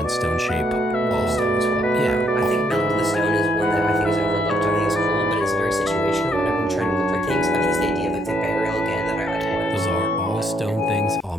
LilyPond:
<<
  \new Staff \with { instrumentName = "Flute" } { \time 3/4 \key a \major \tempo 4 = 66 r8 b''4 b''4 b''8 | b''8 b''4 b''4 b''8 | r8 a''8 a''8 a''8 gis''8 gis''8 | a''8 a''8 a''8 cis'''8 b''8 gis''8 | }
  \new Staff \with { instrumentName = "Oboe" } { \time 3/4 \key a \major d''8 fis''8 e''8 d''8 b'8 d''8 | e''8 gis''8 fis''8 e''8 cis''8 d''8 | cis''8 e''8 d''8 cis''8 b'8 r8 | b'4 a'4 r4 | }
  \new Staff \with { instrumentName = "Clarinet" } { \time 3/4 \key a \major r8 fis'4 fis'4 fis'8 | e'8 e'4 e'4 e'8 | r8 e'8 d'8 d'8 d'8 d'8 | cis'8 cis'4 cis'4 cis'8 | }
  \new Staff \with { instrumentName = "French horn" } { \clef bass \time 3/4 \key a \major r8 a4 a4 a8 | e8 e4 e4 e8 | r8 e8 fis8 fis8 fis8 fis8 | e8 e4 e4 e8 | }
  \new Staff \with { instrumentName = "Bassoon" } { \clef bass \time 3/4 \key a \major b,4 b,4 b,4 | gis,4 gis,4 gis,4 | g,4 fis,4 e,4 | a,4 a,4 a,4 | }
>>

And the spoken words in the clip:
and stone shape. Wall all- Stone as well. yeah. Um, I think Meld into the Stone is one that I think is overlooked and I think is cool, but it's very situational. And I've been trying to look for things. I think it's the idea of like the burial again that I, want to do. Those are more, all stone things. All